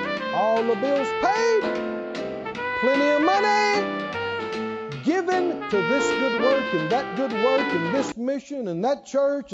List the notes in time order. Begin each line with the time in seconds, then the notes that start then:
Already playing: E2 G3 B3 C4 D4 E4
0.03 D5, ride
0.17 D2 C5, ride
0.56 C2, hi-hat pedal, ride
0.60 G4
0.70 snare
0.83 snare
0.96 F2 A4, ride
1.25 B4
1.35 D#2, hi-hat pedal, ride
1.61 A3 B3 C4 D#4 F4, snare, ride
1.75 D2, ride
2.01 muted upright bass stroke
2.15 C2 A3 B3 C4 D#4 G4, hi-hat pedal, ride
2.41 A4, kick
2.55 G1 B4, ride
2.82 muted upright bass stroke
2.94 B1, snare, hi-hat pedal, ride
3.21 D5, kick, ride
3.34 D2 B4, ride
3.73 E2 G3 B3 D4 E4 G4 D5, hi-hat pedal, ride
3.99 ride
4.12 G2 A#4, ride
4.39 A4, snare
4.52 A2, hi-hat pedal, ride
4.78 muted upright bass stroke
4.92 B2, ride
5.31 C#3 B3 C#4 D#4 F#4 A4, hi-hat pedal, ride
5.61 G#4
5.71 A#2 A#4, ride
5.97 A#3 C4 D4 F4 A4
6.10 F2, hi-hat pedal, ride
6.37 A#3 C4 D4 F4 A4 D5, muted upright bass stroke, kick
6.50 D2 C5, ride
6.64 snare
6.76 muted upright bass stroke, snare
6.90 C2 G4, hi-hat pedal, ride
7.16 muted upright bass stroke, ride
7.30 B1 A4, ride
7.56 B3 C#4 D4 F#4 A4 B4, snare
7.69 A1, hi-hat pedal, ride
7.83 snare
7.95 B3 D4 E4 G#4 B4, snare, ride
8.08 E1, ride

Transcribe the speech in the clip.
All the bills paid? Plenty of money? Given to this good work and that good work and this mission and that church